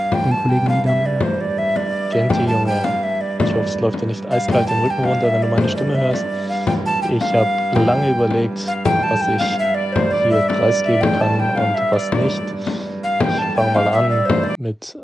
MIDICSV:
0, 0, Header, 1, 6, 480
1, 0, Start_track
1, 0, Tempo, 363636
1, 152, Time_signature, 6, 3, 24, 8
1, 19210, End_track
2, 0, Start_track
2, 0, Title_t, "Recorder"
2, 0, Program_c, 0, 74
2, 0, Note_on_c, 0, 77, 85
2, 183, Note_on_c, 0, 79, 91
2, 203, Note_off_c, 0, 77, 0
2, 413, Note_on_c, 0, 81, 84
2, 433, Note_off_c, 0, 79, 0
2, 647, Note_on_c, 0, 79, 94
2, 667, Note_off_c, 0, 81, 0
2, 881, Note_off_c, 0, 79, 0
2, 908, Note_on_c, 0, 77, 91
2, 1116, Note_off_c, 0, 77, 0
2, 1133, Note_on_c, 0, 76, 84
2, 1396, Note_on_c, 0, 74, 80
2, 1416, Note_off_c, 0, 76, 0
2, 1620, Note_on_c, 0, 72, 89
2, 1640, Note_off_c, 0, 74, 0
2, 1855, Note_on_c, 0, 74, 83
2, 1875, Note_off_c, 0, 72, 0
2, 2089, Note_on_c, 0, 76, 93
2, 2108, Note_off_c, 0, 74, 0
2, 2327, Note_on_c, 0, 74, 91
2, 2346, Note_off_c, 0, 76, 0
2, 2807, Note_on_c, 0, 76, 81
2, 2827, Note_off_c, 0, 74, 0
2, 3030, Note_on_c, 0, 79, 96
2, 3050, Note_off_c, 0, 76, 0
2, 3256, Note_off_c, 0, 79, 0
2, 3264, Note_on_c, 0, 81, 89
2, 3496, Note_off_c, 0, 81, 0
2, 3514, Note_on_c, 0, 79, 93
2, 3748, Note_on_c, 0, 77, 85
2, 3767, Note_off_c, 0, 79, 0
2, 4001, Note_on_c, 0, 76, 78
2, 4021, Note_off_c, 0, 77, 0
2, 4234, Note_on_c, 0, 74, 82
2, 4254, Note_off_c, 0, 76, 0
2, 4479, Note_off_c, 0, 74, 0
2, 4493, Note_on_c, 0, 74, 78
2, 4992, Note_off_c, 0, 74, 0
2, 5688, Note_on_c, 0, 77, 90
2, 5911, Note_off_c, 0, 77, 0
2, 5953, Note_on_c, 0, 79, 99
2, 6164, Note_off_c, 0, 79, 0
2, 6169, Note_on_c, 0, 81, 94
2, 6410, Note_off_c, 0, 81, 0
2, 6410, Note_on_c, 0, 81, 88
2, 6471, Note_on_c, 0, 79, 96
2, 6485, Note_off_c, 0, 81, 0
2, 6670, Note_on_c, 0, 77, 95
2, 6689, Note_off_c, 0, 79, 0
2, 6915, Note_on_c, 0, 76, 90
2, 6935, Note_off_c, 0, 77, 0
2, 7158, Note_on_c, 0, 74, 79
2, 7178, Note_off_c, 0, 76, 0
2, 7383, Note_off_c, 0, 74, 0
2, 7394, Note_on_c, 0, 72, 82
2, 7600, Note_off_c, 0, 72, 0
2, 7608, Note_on_c, 0, 74, 83
2, 7853, Note_on_c, 0, 76, 93
2, 7873, Note_off_c, 0, 74, 0
2, 8068, Note_on_c, 0, 74, 88
2, 8088, Note_off_c, 0, 76, 0
2, 8558, Note_off_c, 0, 74, 0
2, 8570, Note_on_c, 0, 77, 83
2, 8793, Note_off_c, 0, 77, 0
2, 8807, Note_on_c, 0, 79, 92
2, 8886, Note_off_c, 0, 79, 0
2, 9051, Note_on_c, 0, 81, 87
2, 9258, Note_off_c, 0, 81, 0
2, 9266, Note_on_c, 0, 79, 88
2, 9345, Note_off_c, 0, 79, 0
2, 9511, Note_on_c, 0, 77, 93
2, 10230, Note_on_c, 0, 79, 90
2, 10250, Note_off_c, 0, 77, 0
2, 11064, Note_off_c, 0, 79, 0
2, 11451, Note_on_c, 0, 77, 84
2, 11530, Note_off_c, 0, 77, 0
2, 11683, Note_on_c, 0, 79, 101
2, 11921, Note_on_c, 0, 81, 98
2, 11941, Note_off_c, 0, 79, 0
2, 12162, Note_on_c, 0, 79, 99
2, 12182, Note_off_c, 0, 81, 0
2, 12378, Note_off_c, 0, 79, 0
2, 12386, Note_on_c, 0, 77, 92
2, 12619, Note_off_c, 0, 77, 0
2, 12655, Note_on_c, 0, 76, 89
2, 12861, Note_on_c, 0, 74, 85
2, 12881, Note_off_c, 0, 76, 0
2, 13097, Note_on_c, 0, 72, 98
2, 13117, Note_off_c, 0, 74, 0
2, 13344, Note_on_c, 0, 74, 84
2, 13364, Note_off_c, 0, 72, 0
2, 13588, Note_off_c, 0, 74, 0
2, 13595, Note_on_c, 0, 76, 92
2, 13839, Note_on_c, 0, 74, 90
2, 13859, Note_off_c, 0, 76, 0
2, 14307, Note_off_c, 0, 74, 0
2, 14315, Note_on_c, 0, 76, 86
2, 14534, Note_on_c, 0, 79, 100
2, 14553, Note_off_c, 0, 76, 0
2, 14793, Note_on_c, 0, 81, 88
2, 14813, Note_off_c, 0, 79, 0
2, 15041, Note_on_c, 0, 79, 91
2, 15061, Note_off_c, 0, 81, 0
2, 15253, Note_on_c, 0, 77, 90
2, 15273, Note_off_c, 0, 79, 0
2, 15501, Note_on_c, 0, 76, 85
2, 15521, Note_off_c, 0, 77, 0
2, 15748, Note_on_c, 0, 74, 78
2, 15768, Note_off_c, 0, 76, 0
2, 15994, Note_off_c, 0, 74, 0
2, 16008, Note_on_c, 0, 74, 82
2, 16506, Note_off_c, 0, 74, 0
2, 17205, Note_on_c, 0, 77, 87
2, 17434, Note_on_c, 0, 79, 99
2, 17454, Note_off_c, 0, 77, 0
2, 17665, Note_on_c, 0, 81, 97
2, 17684, Note_off_c, 0, 79, 0
2, 17887, Note_off_c, 0, 81, 0
2, 17895, Note_on_c, 0, 79, 96
2, 18145, Note_on_c, 0, 77, 101
2, 18165, Note_off_c, 0, 79, 0
2, 18371, Note_off_c, 0, 77, 0
2, 18379, Note_on_c, 0, 76, 85
2, 18596, Note_off_c, 0, 76, 0
2, 18604, Note_on_c, 0, 74, 90
2, 18814, Note_on_c, 0, 72, 85
2, 18834, Note_off_c, 0, 74, 0
2, 19056, Note_on_c, 0, 74, 85
2, 19076, Note_off_c, 0, 72, 0
2, 19210, Note_off_c, 0, 74, 0
2, 19210, End_track
3, 0, Start_track
3, 0, Title_t, "Shawm"
3, 0, Program_c, 1, 111
3, 11452, Note_on_c, 1, 77, 69
3, 11673, Note_off_c, 1, 77, 0
3, 11683, Note_on_c, 1, 79, 82
3, 12354, Note_off_c, 1, 79, 0
3, 12394, Note_on_c, 1, 77, 80
3, 12847, Note_off_c, 1, 77, 0
3, 12889, Note_on_c, 1, 74, 73
3, 13111, Note_off_c, 1, 74, 0
3, 13142, Note_on_c, 1, 72, 74
3, 13358, Note_off_c, 1, 72, 0
3, 13369, Note_on_c, 1, 74, 77
3, 13591, Note_off_c, 1, 74, 0
3, 13617, Note_on_c, 1, 76, 76
3, 13829, Note_off_c, 1, 76, 0
3, 13837, Note_on_c, 1, 74, 80
3, 14510, Note_off_c, 1, 74, 0
3, 14573, Note_on_c, 1, 79, 86
3, 14805, Note_on_c, 1, 81, 87
3, 14825, Note_off_c, 1, 79, 0
3, 15044, Note_off_c, 1, 81, 0
3, 15056, Note_on_c, 1, 79, 81
3, 15273, Note_off_c, 1, 79, 0
3, 15304, Note_on_c, 1, 77, 85
3, 15548, Note_on_c, 1, 76, 76
3, 15568, Note_off_c, 1, 77, 0
3, 15775, Note_off_c, 1, 76, 0
3, 15780, Note_on_c, 1, 74, 74
3, 15995, Note_off_c, 1, 74, 0
3, 16013, Note_on_c, 1, 74, 75
3, 16509, Note_off_c, 1, 74, 0
3, 17205, Note_on_c, 1, 77, 75
3, 17446, Note_on_c, 1, 79, 79
3, 17466, Note_off_c, 1, 77, 0
3, 17674, Note_off_c, 1, 79, 0
3, 17682, Note_on_c, 1, 81, 84
3, 17930, Note_on_c, 1, 79, 83
3, 17950, Note_off_c, 1, 81, 0
3, 18162, Note_off_c, 1, 79, 0
3, 18175, Note_on_c, 1, 77, 82
3, 18388, Note_off_c, 1, 77, 0
3, 18409, Note_on_c, 1, 76, 79
3, 18847, Note_off_c, 1, 76, 0
3, 18886, Note_on_c, 1, 72, 79
3, 19102, Note_off_c, 1, 72, 0
3, 19125, Note_on_c, 1, 74, 78
3, 19210, Note_off_c, 1, 74, 0
3, 19210, End_track
4, 0, Start_track
4, 0, Title_t, "Harp"
4, 0, Program_c, 2, 46
4, 0, Note_on_c, 2, 74, 68
4, 927, Note_off_c, 2, 74, 0
4, 11445, Note_on_c, 2, 77, 72
4, 11677, Note_on_c, 2, 79, 88
4, 11930, Note_on_c, 2, 81, 80
4, 12164, Note_off_c, 2, 79, 0
4, 12169, Note_on_c, 2, 79, 73
4, 12415, Note_off_c, 2, 77, 0
4, 12421, Note_on_c, 2, 77, 75
4, 12665, Note_on_c, 2, 76, 78
4, 12745, Note_off_c, 2, 77, 0
4, 12909, Note_on_c, 2, 74, 70
4, 13147, Note_on_c, 2, 72, 76
4, 13363, Note_off_c, 2, 74, 0
4, 13369, Note_on_c, 2, 74, 75
4, 13603, Note_off_c, 2, 76, 0
4, 13608, Note_on_c, 2, 76, 72
4, 13843, Note_off_c, 2, 81, 0
4, 13864, Note_off_c, 2, 74, 0
4, 13869, Note_on_c, 2, 74, 72
4, 14096, Note_off_c, 2, 74, 0
4, 14102, Note_on_c, 2, 74, 69
4, 14219, Note_off_c, 2, 79, 0
4, 14317, Note_off_c, 2, 76, 0
4, 14323, Note_on_c, 2, 76, 72
4, 14582, Note_on_c, 2, 79, 80
4, 14817, Note_on_c, 2, 81, 82
4, 15049, Note_off_c, 2, 79, 0
4, 15289, Note_on_c, 2, 77, 72
4, 15368, Note_off_c, 2, 76, 0
4, 15518, Note_on_c, 2, 76, 74
4, 15597, Note_off_c, 2, 77, 0
4, 15760, Note_off_c, 2, 72, 0
4, 15770, Note_off_c, 2, 74, 0
4, 15775, Note_on_c, 2, 74, 67
4, 15992, Note_off_c, 2, 74, 0
4, 15997, Note_on_c, 2, 74, 74
4, 16293, Note_off_c, 2, 76, 0
4, 16298, Note_on_c, 2, 76, 60
4, 16730, Note_off_c, 2, 81, 0
4, 17197, Note_on_c, 2, 77, 70
4, 17276, Note_off_c, 2, 76, 0
4, 17413, Note_on_c, 2, 79, 82
4, 17655, Note_on_c, 2, 81, 87
4, 18135, Note_off_c, 2, 77, 0
4, 18141, Note_on_c, 2, 77, 73
4, 18393, Note_on_c, 2, 76, 73
4, 18435, Note_off_c, 2, 74, 0
4, 18472, Note_off_c, 2, 77, 0
4, 18616, Note_on_c, 2, 74, 70
4, 18856, Note_on_c, 2, 72, 74
4, 19210, Note_off_c, 2, 72, 0
4, 19210, Note_off_c, 2, 74, 0
4, 19210, Note_off_c, 2, 76, 0
4, 19210, Note_off_c, 2, 79, 0
4, 19210, Note_off_c, 2, 81, 0
4, 19210, End_track
5, 0, Start_track
5, 0, Title_t, "Hurdy-gurdy"
5, 0, Program_c, 3, 110
5, 127, Note_on_c, 3, 43, 61
5, 5921, Note_off_c, 3, 43, 0
5, 5921, Note_on_c, 3, 43, 65
5, 11681, Note_off_c, 3, 43, 0
5, 11681, Note_on_c, 3, 43, 69
5, 17444, Note_off_c, 3, 43, 0
5, 17444, Note_on_c, 3, 43, 68
5, 19210, Note_off_c, 3, 43, 0
5, 19210, End_track
6, 0, Start_track
6, 0, Title_t, "Frame drum"
6, 156, Note_on_c, 9, 64, 77
6, 288, Note_off_c, 9, 64, 0
6, 637, Note_on_c, 9, 64, 25
6, 769, Note_off_c, 9, 64, 0
6, 873, Note_on_c, 9, 64, 61
6, 1005, Note_off_c, 9, 64, 0
6, 1590, Note_on_c, 9, 64, 73
6, 1722, Note_off_c, 9, 64, 0
6, 2087, Note_on_c, 9, 64, 26
6, 2219, Note_off_c, 9, 64, 0
6, 2321, Note_on_c, 9, 64, 60
6, 2453, Note_off_c, 9, 64, 0
6, 3037, Note_on_c, 9, 64, 83
6, 3169, Note_off_c, 9, 64, 0
6, 3520, Note_on_c, 9, 64, 27
6, 3652, Note_off_c, 9, 64, 0
6, 3752, Note_on_c, 9, 64, 66
6, 3884, Note_off_c, 9, 64, 0
6, 4485, Note_on_c, 9, 64, 87
6, 4617, Note_off_c, 9, 64, 0
6, 4953, Note_on_c, 9, 64, 26
6, 5085, Note_off_c, 9, 64, 0
6, 5199, Note_on_c, 9, 64, 62
6, 5331, Note_off_c, 9, 64, 0
6, 5431, Note_on_c, 9, 64, 25
6, 5563, Note_off_c, 9, 64, 0
6, 5675, Note_on_c, 9, 64, 24
6, 5807, Note_off_c, 9, 64, 0
6, 5917, Note_on_c, 9, 64, 79
6, 6049, Note_off_c, 9, 64, 0
6, 6409, Note_on_c, 9, 64, 25
6, 6541, Note_off_c, 9, 64, 0
6, 6645, Note_on_c, 9, 64, 62
6, 6777, Note_off_c, 9, 64, 0
6, 7363, Note_on_c, 9, 64, 88
6, 7495, Note_off_c, 9, 64, 0
6, 7856, Note_on_c, 9, 64, 26
6, 7988, Note_off_c, 9, 64, 0
6, 8096, Note_on_c, 9, 64, 69
6, 8228, Note_off_c, 9, 64, 0
6, 8803, Note_on_c, 9, 64, 88
6, 8935, Note_off_c, 9, 64, 0
6, 9283, Note_on_c, 9, 64, 27
6, 9415, Note_off_c, 9, 64, 0
6, 9515, Note_on_c, 9, 64, 68
6, 9647, Note_off_c, 9, 64, 0
6, 10243, Note_on_c, 9, 64, 82
6, 10375, Note_off_c, 9, 64, 0
6, 10964, Note_on_c, 9, 64, 64
6, 11096, Note_off_c, 9, 64, 0
6, 11688, Note_on_c, 9, 64, 95
6, 11820, Note_off_c, 9, 64, 0
6, 12418, Note_on_c, 9, 64, 67
6, 12550, Note_off_c, 9, 64, 0
6, 13142, Note_on_c, 9, 64, 88
6, 13274, Note_off_c, 9, 64, 0
6, 13624, Note_on_c, 9, 64, 29
6, 13756, Note_off_c, 9, 64, 0
6, 13857, Note_on_c, 9, 64, 74
6, 13989, Note_off_c, 9, 64, 0
6, 14562, Note_on_c, 9, 64, 101
6, 14694, Note_off_c, 9, 64, 0
6, 15040, Note_on_c, 9, 64, 31
6, 15172, Note_off_c, 9, 64, 0
6, 15279, Note_on_c, 9, 64, 72
6, 15411, Note_off_c, 9, 64, 0
6, 16000, Note_on_c, 9, 64, 93
6, 16132, Note_off_c, 9, 64, 0
6, 16478, Note_on_c, 9, 64, 29
6, 16610, Note_off_c, 9, 64, 0
6, 16722, Note_on_c, 9, 64, 79
6, 16854, Note_off_c, 9, 64, 0
6, 17429, Note_on_c, 9, 64, 99
6, 17561, Note_off_c, 9, 64, 0
6, 17929, Note_on_c, 9, 64, 32
6, 18061, Note_off_c, 9, 64, 0
6, 18160, Note_on_c, 9, 64, 73
6, 18292, Note_off_c, 9, 64, 0
6, 18870, Note_on_c, 9, 64, 96
6, 19002, Note_off_c, 9, 64, 0
6, 19210, End_track
0, 0, End_of_file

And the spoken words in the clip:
den Kollegen Niedermeyer. Genti, Junge, ich hoffe, es läuft dir nicht eiskalt den Rücken runter, wenn du meine Stimme hörst. Ich habe lange überlegt, was ich hier preisgeben kann und was nicht. Ich fange mal an mit